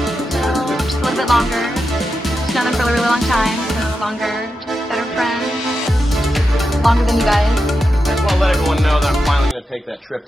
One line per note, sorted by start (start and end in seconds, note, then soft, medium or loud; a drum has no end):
0.00 1.97 D3 medium
0.00 1.97 D4 medium
0.00 3.90 E4 medium
0.00 1.97 F4 medium
0.00 1.97 A4 medium
0.00 riser medium
0.07 0.14 A4 medium
0.07 snare medium
0.07 closed hi-hat medium
0.07 tambourine medium
0.19 0.26 D4 medium
0.19 closed hi-hat soft
0.19 tambourine soft
0.31 0.40 D2 medium
0.31 0.38 D4 medium
0.31 0.38 F4 medium
0.31 0.38 A4 medium
0.31 0.38 E5 medium
0.31 open hi-hat loud
0.31 tambourine medium
0.43 0.53 D2 medium
0.43 0.50 A4 medium
0.43 closed hi-hat medium
0.43 tambourine soft
0.55 0.62 D4 medium
0.55 closed hi-hat medium
0.55 tambourine medium
0.67 0.74 D4 medium
0.67 0.75 D4 medium
0.67 0.75 F4 medium
0.67 0.75 A4 medium
0.67 0.75 D5 medium
0.67 closed hi-hat soft
0.67 tambourine soft
0.79 0.89 D2 medium
0.79 0.86 A4 loud
0.79 snare medium
0.79 open hi-hat loud
0.79 tambourine loud
0.79 high woodblock medium
0.92 1.01 D2 medium
0.92 0.99 D4 medium
0.92 closed hi-hat medium
0.92 tambourine soft
1.04 1.11 D4 medium
1.04 1.11 F4 medium
1.04 1.11 A4 medium
1.04 1.11 E5 loud
1.04 snare medium
1.04 closed hi-hat medium
1.04 tambourine medium
1.16 1.23 G4 medium
1.16 closed hi-hat soft
1.16 tambourine soft
1.28 1.37 D2 medium
1.28 1.35 D4 medium
1.28 1.39 D4 medium
1.28 1.39 F4 medium
1.28 1.39 A4 medium
1.28 1.39 E5 medium
1.28 open hi-hat loud
1.28 tambourine loud
1.40 1.49 D1 medium
1.40 1.47 F4 medium
1.40 snare medium
1.40 closed hi-hat medium
1.40 tambourine soft
1.52 1.59 D4 medium
1.52 1.59 D4 loud
1.52 1.59 F4 medium
1.52 1.59 A4 medium
1.52 1.59 G5 loud
1.52 closed hi-hat medium
1.52 tambourine medium
1.64 1.71 D4 medium
1.64 tambourine soft
1.64 high woodblock medium
1.76 1.86 D2 medium
1.76 1.83 E4 medium
1.76 snare medium
1.76 open hi-hat loud
1.76 tambourine loud
1.88 1.98 D2 medium
1.88 1.95 D4 medium
1.88 1.99 D4 loud
1.88 1.99 F4 medium
1.88 1.99 A4 medium
1.88 1.99 E5 loud
1.88 closed hi-hat medium
1.88 tambourine soft
2.00 3.92 A3 medium
2.00 3.92 C4 medium
2.00 2.07 C5 medium
2.00 snare medium
2.00 closed hi-hat medium
2.00 tambourine medium
2.13 2.20 E4 medium
2.13 closed hi-hat soft
2.13 tambourine soft
2.25 2.34 D2 medium
2.25 2.32 C4 medium
2.25 2.32 E4 medium
2.25 2.32 A4 medium
2.25 2.32 E5 medium
2.25 snare medium
2.25 open hi-hat loud
2.25 tambourine medium
2.37 2.46 D2 medium
2.37 2.44 C5 medium
2.37 closed hi-hat medium
2.37 tambourine soft
2.49 2.56 E4 medium
2.49 snare medium
2.49 closed hi-hat medium
2.49 tambourine medium
2.61 2.68 C4 medium
2.61 2.68 E4 medium
2.61 2.68 A4 medium
2.61 2.68 D5 medium
2.61 closed hi-hat soft
2.61 tambourine soft
2.73 2.82 D2 medium
2.73 2.80 A4 medium
2.73 snare medium
2.73 open hi-hat loud
2.73 tambourine loud
2.73 high woodblock medium
2.85 2.94 D2 medium
2.85 2.92 E4 medium
2.85 closed hi-hat medium
2.85 tambourine soft
2.97 3.04 C5 medium
2.97 snare medium
2.97 closed hi-hat medium
2.97 tambourine medium
3.09 3.16 E4 medium
3.09 closed hi-hat soft
3.09 tambourine soft
3.21 3.31 D2 loud
3.21 3.29 C4 medium
3.21 3.28 E4 medium
3.21 3.29 E4 medium
3.21 3.29 A4 medium
3.21 3.29 E5 medium
3.21 snare medium
3.21 open hi-hat loud
3.21 tambourine loud
3.33 3.43 D1 medium
3.33 3.40 C5 medium
3.33 closed hi-hat soft
3.33 tambourine soft
3.46 3.53 E4 medium
3.46 snare medium
3.46 closed hi-hat medium
3.46 tambourine medium
3.58 3.65 C4 medium
3.58 3.65 E4 medium
3.58 3.65 A4 medium
3.58 3.65 D5 medium
3.58 tambourine soft
3.69 3.79 D2 loud
3.69 3.77 A4 medium
3.69 snare medium
3.69 open hi-hat loud
3.69 tambourine loud
3.69 high woodblock medium
3.82 3.91 D2 medium
3.82 3.89 E4 medium
3.82 closed hi-hat medium
3.82 tambourine soft
3.82 high woodblock medium
4.18 4.25 C4 medium
4.18 4.25 E4 medium
4.18 4.25 A4 medium
4.18 4.25 E5 medium
4.67 4.74 C4 medium
4.67 4.74 E4 medium
4.67 4.74 A4 medium
4.67 4.74 E5 medium
4.91 4.98 C4 medium
4.91 4.98 E4 medium
4.91 4.98 A4 medium
4.91 4.98 E5 medium
4.91 reverse cymbal medium
5.15 5.22 C4 medium
5.15 5.22 E4 medium
5.15 5.22 A4 medium
5.15 5.22 E5 medium
5.39 5.46 C4 medium
5.39 5.46 E4 medium
5.39 5.46 A4 medium
5.39 5.46 E5 medium
5.63 5.71 C4 medium
5.63 5.71 E4 medium
5.63 5.71 A4 medium
5.63 5.71 E5 loud
5.87 9.51 D3 medium
5.87 9.51 D4 medium
5.87 9.51 E4 medium
5.87 9.51 F4 medium
5.87 5.95 A4 loud
5.87 9.51 A4 medium
5.87 kick loud
5.87 closed hi-hat medium
5.87 crash loud
5.87 tambourine soft
5.87 impact medium
6.00 6.07 D4 medium
6.00 tambourine soft
6.11 6.21 D2 loud
6.11 6.19 D4 medium
6.11 6.19 F4 medium
6.11 6.19 A4 medium
6.11 6.19 E5 medium
6.11 open hi-hat loud
6.11 tambourine medium
6.24 6.33 D2 medium
6.24 6.31 A4 medium
6.24 closed hi-hat medium
6.24 tambourine soft
6.36 6.43 D4 medium
6.36 kick loud
6.36 clap loud
6.36 closed hi-hat medium
6.36 tambourine medium
6.48 6.55 D4 medium
6.48 6.55 F4 medium
6.48 6.55 A4 medium
6.48 6.55 D5 medium
6.48 tambourine soft
6.59 6.69 D2 medium
6.59 6.67 G4 loud
6.59 open hi-hat loud
6.59 tambourine loud
6.59 high woodblock medium
6.72 6.82 D2 medium
6.72 6.79 D4 medium
6.72 closed hi-hat medium
6.72 tambourine soft
6.84 6.91 D4 medium
6.84 6.91 D4 loud
6.84 6.91 F4 medium
6.84 6.91 A4 medium
6.84 6.91 E5 loud
6.84 kick loud
6.84 closed hi-hat medium
6.84 tambourine soft
6.96 7.03 E4 medium
6.96 tambourine soft
7.08 7.18 D2 loud
7.08 7.15 D4 medium
7.08 open hi-hat loud
7.08 tambourine medium
7.20 7.30 D1 medium
7.20 7.28 D4 medium
7.20 7.42 D4 loud
7.20 7.42 F4 medium
7.20 7.42 A4 medium
7.20 7.42 F5 loud
7.20 clap soft
7.20 closed hi-hat medium
7.20 tambourine soft
7.32 7.40 A4 medium
7.32 kick loud
7.32 clap loud
7.32 closed hi-hat medium
7.32 tambourine soft
7.45 7.52 D4 medium
7.45 7.52 F4 medium
7.45 7.52 A4 medium
7.45 7.52 E5 loud
7.45 tambourine soft
7.57 7.66 D2 medium
7.57 7.64 G4 medium
7.57 open hi-hat loud
7.57 tambourine medium
7.57 high woodblock medium
7.69 7.78 D2 medium
7.69 7.76 D4 medium
7.69 closed hi-hat medium
7.69 tambourine soft
7.69 high woodblock medium
7.81 7.88 A4 loud
7.81 kick loud
7.81 closed hi-hat medium
7.81 tambourine medium
7.93 8.00 D4 medium
7.93 tambourine soft
8.05 8.15 D2 medium
8.05 8.12 D4 medium
8.05 8.12 F4 medium
8.05 8.12 A4 medium
8.05 8.12 E5 medium
8.05 open hi-hat loud
8.05 tambourine loud
8.17 8.27 D2 medium
8.17 8.24 A4 loud
8.17 closed hi-hat medium
8.17 tambourine soft
8.29 8.36 D4 medium
8.29 kick loud
8.29 clap loud
8.29 closed hi-hat medium
8.29 tambourine soft
8.41 8.49 D4 medium
8.41 8.49 F4 medium
8.41 8.49 A4 medium
8.41 8.49 D5 medium
8.41 tambourine soft
8.53 8.63 D2 loud
8.53 8.61 A4 medium
8.53 open hi-hat loud
8.53 tambourine medium
8.53 high woodblock medium
8.66 8.75 D2 medium
8.66 8.73 D4 medium
8.66 closed hi-hat medium
8.66 tambourine soft
8.78 8.85 D4 medium
8.78 8.85 D4 loud
8.78 8.85 F4 medium
8.78 8.85 A4 medium
8.78 8.85 E5 loud
8.78 kick loud
8.78 closed hi-hat medium
8.78 tambourine medium
8.89 8.97 G4 medium
8.89 clap soft
8.89 tambourine soft
9.02 9.11 D2 loud
9.02 9.09 D4 medium
9.02 kick medium
9.02 open hi-hat loud
9.02 tambourine medium
9.14 9.24 D1 medium
9.14 9.35 D4 loud
9.14 9.21 F4 loud
9.14 9.35 F4 medium
9.14 9.35 A4 medium
9.14 9.35 F5 loud
9.14 closed hi-hat medium
9.14 tambourine soft
9.26 9.33 D4 medium
9.26 kick loud
9.26 clap loud
9.26 closed hi-hat medium
9.26 tambourine medium
9.38 9.45 D4 medium
9.38 9.46 D4 medium
9.38 9.46 F4 medium
9.38 9.46 A4 medium
9.38 9.46 E5 loud
9.38 tambourine soft